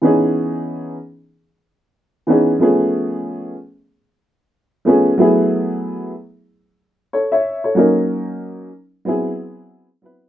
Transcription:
0.02 E3 B3 C#4 D#4 G#4
2.27 E3 B3 C#4 D#4 G#4
2.59 F3 A3 B3 C#4 G#4
4.85 F3 A3 B3 C#4 G#4
5.18 F#3 A3 B3 E4 G#4
7.13 A4 C#5
7.32 C#5 E5
7.64 A4 C#5
7.75 F#3 A#3 C#4 D#4
7.79 A#4
9.05 F#3 B3 C4 E4 G#4
10.02 F#3 B3 C4 E4 B4

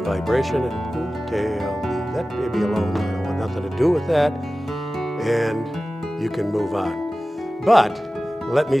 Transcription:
0.05 E2
0.27 D4
0.49 B2
0.70 A2
0.93 B2
1.15 D4
1.38 C#4
1.60 D4
1.83 B2
2.07 D4
2.30 B2
2.53 G#3
2.76 F#2
2.99 C#4
3.24 C#3
3.48 B2
3.71 C#3
3.96 C#4
4.20 B3
4.43 C#4
4.68 D3
4.94 F#4
5.20 D4
5.47 C#4
5.74 E3
6.03 G#4
6.30 E4
6.59 D4
6.85 E4
7.12 G#4
7.38 F#4
7.62 G#4
7.90 E4
8.15 G#4
8.41 E4
8.67 B3

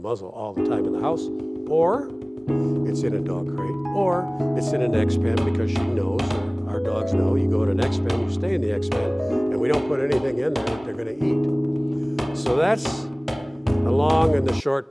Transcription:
0.57 C4 D#4 F#4 G#4, cajon slap
0.73 cajon slap
0.85 cajon slap
1.01 cajon slap
1.12 cajon slap
1.28 cajon slap
1.39 cajon slap
1.56 cajon slap
1.67 cajon slap
1.82 cajon slap
1.94 cajon slap
2.10 cajon slap
2.22 cajon slap
2.37 cajon slap
2.47 C#3 B3 D#4 E4 G#4, cajon slap
2.64 cajon slap
2.76 cajon slap
2.92 cajon slap
3.03 cajon slap
3.19 cajon slap
3.30 cajon slap
3.46 cajon slap
3.58 B5, cajon slap
3.74 cajon slap
3.85 G#5, cajon slap
4.01 cajon slap
4.12 F#5, cajon slap
4.28 cajon slap
4.39 C#3 B3 D#4 E4 G#4 E5, cajon slap
4.55 cajon slap
4.67 D#5, cajon slap
4.83 cajon slap
4.93 F#2 A3 B3 C#4 E4 G#4, cajon slap
5.10 cajon slap
5.21 cajon slap
5.37 cajon slap
5.49 cajon slap
5.64 cajon slap
5.76 cajon slap
5.92 cajon slap
6.03 cajon slap
6.19 cajon slap
6.31 cajon slap
6.46 cajon slap
6.58 cajon slap
6.73 B4, cajon slap
6.85 C#5, cajon slap
7.01 E5, cajon slap
7.11 F#2 A3 C#4 D#4 F#4 G#4, cajon slap
7.28 cajon slap
7.39 cajon slap
7.55 cajon slap
7.67 cajon slap
7.82 cajon slap
7.94 cajon slap
8.10 cajon slap
8.21 cajon slap
8.37 cajon slap
8.48 cajon slap
8.64 cajon slap
8.76 G#4, cajon slap
8.92 B4, cajon slap
9.03 C#5, cajon slap
9.19 D#5, cajon slap
9.29 B3 D#4 F#4 G#4, cajon slap
9.36 C4
9.46 cajon slap
9.58 cajon slap
9.74 cajon slap
9.85 cajon slap
10.01 cajon slap
10.12 cajon slap
10.28 cajon slap
10.39 cajon slap
10.56 cajon slap
10.67 cajon slap
10.83 cajon slap
10.94 cajon slap
11.10 cajon slap
11.20 C#3 B3 D#4 E4 G4, cajon slap
11.30 G#4
11.37 cajon slap
11.49 cajon slap
11.64 cajon slap
11.76 cajon slap
11.92 cajon slap
12.03 cajon slap
12.19 cajon slap
12.30 cajon slap
12.46 cajon slap
12.58 cajon slap
12.73 cajon slap
12.85 cajon slap
13.01 cajon slap
13.13 cajon slap
13.28 cajon slap
13.39 cajon slap
13.55 cajon slap
13.66 F#2 A3 B3 C#4 E4 G#4, cajon bass
13.82 cajon slap
13.94 cajon slap
14.10 cajon slap
14.21 cajon bass
14.37 cajon slap
14.48 cajon slap

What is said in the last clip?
muzzle all the time in the house, or it's in a dog crate, or it's in an X pen because she knows, or our dogs know, you go in an X pen, you stay in the X pen, and we don't put anything in there that they're going to eat. So that's the long and the short